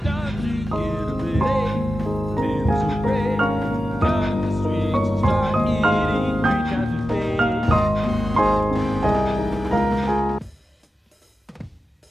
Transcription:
\new Staff \with { instrumentName = "Grand piano" } { \time 2/4 \key aes \major \tempo 4 = 94 << { r4 <ees'' c''' ees'''>4 | <c'' aes'' c'''>4. <bes' bes''>8 | <aes' f'' aes''>8 <bes' bes''>8 <f'' des''' f'''>4 | <ees'' bes'' ees'''>4. <des'' des'''>8 |
<c'' aes'' c'''>8 <ees'' ees'''>8 <f'' c''' f'''>4 | <g'' ees''' g'''>4. <f'' f'''>8 | <ees'' c''' ees'''>4 <c'' aes'' c'''>4 | <aes' ees'' aes''>4 <bes' f'' bes''>8 <aes' aes''>8 | } \\ { aes,,8 ees,8 <ees' aes'>8 c'8 | aes,,8 ees,8 <ees' aes'>8 c'8 | aes,,8 aes,8 <des' bes'>8 bes8 | g,,8 g,8 <ees' bes'>8 bes8 |
aes,,8 ees,8 <ees' aes'>8 c'8 | ees,8 bes,8 <ees' bes'>8 bes8 | aes,,8 ees,8 <ees' aes'>8 c'8 | c,8 <ees' aes'>8 des,8 f'8 | } >> }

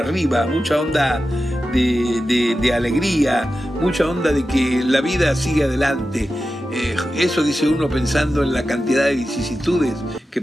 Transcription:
<<
  \new Staff \with { instrumentName = "Steel pan" } { \time 4/4 \key f \major \tempo 4 = 141 <c' a'>8. <d' bes'>16 <e' c''>8. <d' bes'>8. <c' a'>8 <a f'>8. <a ges'>16~ | <a ges'>8. <a fis'>4 <fis d'>4 <g e'>16 <a fis'>8. <b g'>16~ | <b g'>8. <c' a'>16 <d' b'>8. <c' a'>8. <b g'>8 <b f'>8. <bes g'>16~ | <bes g'>8. <bes g'>4 <g e'>4 <a f'>16 <bes g'>8. <c' a'>16~ |
<c' a'>16 <c' a'>8 <d' bes'>16 <f' c''>8. <d' bes'>8. <c' a'>8 <a e'>8. <a f'>16~ | <a f'>16 <a f'>8 <a f'>4 <d' f'>4 <g e'>16 <c' g'>8. a'16 | }
  \new Staff \with { instrumentName = "Steel pan" } { \time 4/4 \key f \major r8 <c' f' a'>16 <c' f' a'>8 r16 <c' f' a'>16 r16 <c' f' a'>8 r16 <c' f' a'>8 r16 <c' f' c''>8 | r8 <a d' fis'>16 <a d' fis'>8 r16 <a d' fis'>16 r16 <a d' fis'>8 r16 <a d' a'>8 r16 <a d' fis'>8 | r8 <b d' g'>16 <b d' g'>8 r16 <b d' g'>16 r16 <b d' g'>8 r16 <b d' g'>8 r16 <b d' g'>8 | r8 <c' e' g'>16 <c' e' g'>8 r16 <c' e' g'>16 r16 <c' e' a'>8 r16 <c' e' a'>8 r16 <c' e' g'>8 |
r8 <a c' f'>16 <a c' f'>8 r16 <a c' f'>16 r16 <a c' f'>8 r16 <a c' f'>8 r16 <a c' e'>8 | r8 <a d' f'>16 <a d' f'>8 r16 <a d' f'>16 r16 <a d' f'>8 r16 <a d' f'>8 r16 <a d' f'>8 | }
  \new Staff \with { instrumentName = "Upright bass" } { \clef bass \time 4/4 \key f \major f,2 c,8 c,4. | d,2 a,,8 a,,4. | g,,2 d,8 d,4. | c,2 g,8 g,4. |
f,2 c,8 c,4. | d,2 a,,8 a,,4. | }
>>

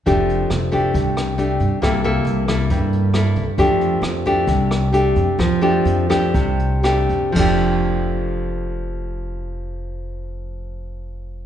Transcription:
<<
  \new Staff \with { instrumentName = "Nylon-string guitar" } { \time 4/4 \key f \major \tempo 4 = 129 << { <a d' g'>4 r8 <a d' g'>4. <a d' g'>4 | <bes e' a'>8 <bes e' a'>4 <bes e' a'>4. <bes e' a'>8 r8 | <a d' g'>4 r8 <a d' g'>4. <a d' g'>4 | r8 <a d' g'>4 <a d' g'>4. <a d' g'>4 |
<f a d' g'>1~ | <f a d' g'>1 | } \\ { f2 c2 | c2 g,2 | f2 c2 | f2 c2 |
r1 | r1 | } >> }
  \new Staff \with { instrumentName = "Upright bass" } { \clef bass \time 4/4 \key f \major f,,4 f,,4 c,4. g,16 r16 | c,4 c,4 g,4. c,16 r16 | f,4 f,4 c,4. f,16 r16 | f,4 f,4 c,4. f,16 r16 |
f,,1~ | f,,1 | }
  \new DrumStaff \with { instrumentName = "Drums" } \drummode { \time 4/4 <hh bd>8 hh8 <hh ss>8 <hh bd>8 <hh bd>8 <hh ss>8 hh8 <hh bd>8 | <hh bd ss>8 hh8 hh8 <hh bd ss>8 <hh bd>8 hh8 <hh ss>8 <hh bd>8 | <hh bd>8 hh8 <hh ss>8 <hh bd>8 <hh bd>8 <hh ss>8 hh8 <hh bd>8 | <hh bd ss>8 hh8 hh8 <hh bd ss>8 <hh bd>8 hh8 <hh ss>8 <hh bd>8 |
<cymc bd>4 r4 r4 r4 | r4 r4 r4 r4 | }
>>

